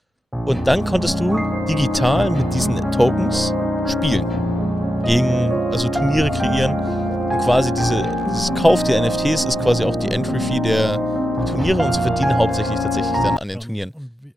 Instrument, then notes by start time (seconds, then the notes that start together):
grand piano
0.33 A#1
0.57 F2
0.81 G#3
1.05 C#4
1.28 D#4 G#5 C#6
1.34 D#6 C7
1.51 C5
1.72 D#4
1.94 C#4
2.15 A#1
2.37 F2
2.60 G#3
2.83 C#4
3.08 D#4
3.33 C5
3.59 D#4
3.85 C#4
4.11 A#1
4.34 F2
4.58 G#3
4.82 C#4
5.04 F4 D#5
5.30 C5
5.50 F4 C#5
5.75 C#4
5.96 A#1 F5
6.19 F2
6.40 G#3 G5
6.63 C#4
6.87 F4
7.09 C5
7.30 F4 G#5
7.55 C#4
7.78 A#1 G5
8.03 A#2
8.26 G3
8.48 C4
8.68 D#4 D#5
8.93 C5
9.15 D#4
9.38 C4
9.60 A#1
9.82 A#2
10.04 G3
10.28 C4
10.50 D#4
10.73 C5
10.94 D#4
11.16 C4
11.37 A#1
11.59 F2
11.80 F3 F5
12.03 A#3
12.22 C#4 G#5
12.47 C5
12.71 C#4
12.94 A#3
13.14 A#1 A#5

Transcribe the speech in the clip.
Und dann konntest du digital mit diesen Tokens spielen. Gegen, also Turniere kreieren und quasi diese, dieses Kauf der NFTs ist quasi auch die Entry-Fee der, der Turniere und sie verdienen hauptsächlich tatsächlich dann an den Turnieren.